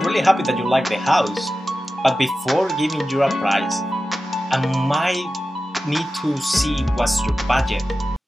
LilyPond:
<<
  \new Staff \with { instrumentName = "Synth bell" } { \time 4/4 \key fis \minor \tempo 4 = 147 cis'''8. gis''16 a''8 b''8 r8 a''4 b''8 | cis'''8. gis''16 a''8 b''8 r8 a''8 cis'''4 | cis'''8. gis''16 a''8 b''8 r8 a''4 b''8 | cis'''8. gis''16 a''8 b''8 r8 a''8 cis'''4 |
cis'''8. gis''16 a''8 b''8 r8 a''4 b''8 | }
  \new Staff \with { instrumentName = "Harp" } { \time 4/4 \key fis \minor <fis a cis' fis'>1~ | <fis a cis' fis'>1 | <fis a cis' fis'>1~ | <fis a cis' fis'>1 |
<fis a cis' fis'>1 | }
  \new Staff \with { instrumentName = "808-style bass" } { \clef bass \time 4/4 \key fis \minor r1 | r1 | r1 | r1 |
fis,,8 cis,16 fis,,4 fis,,8. fis,,4. | }
  \new DrumStaff \with { instrumentName = "Drums" } \drummode { \time 4/4 hh8 hh8 hh4 <hc hh>8 hh8 hh16 ss16 hh8 | hh8 hh8 hh4 <hc hh>8 hh8 hh16 ss16 hh8 | hh8 hh8 hh4 <hc hh>8 hh8 hh16 ss16 hh8 | hh8 hh8 hh4 <hc hh>8 <hc hh>8 \tuplet 3/2 { hh16 r16 r16 hh16 hh16 hh16 } |
<hh bd>8 hh16 bd16 hh8. bd16 <hc hh>8 <hh bd>8 hh16 ss16 hh8 | }
>>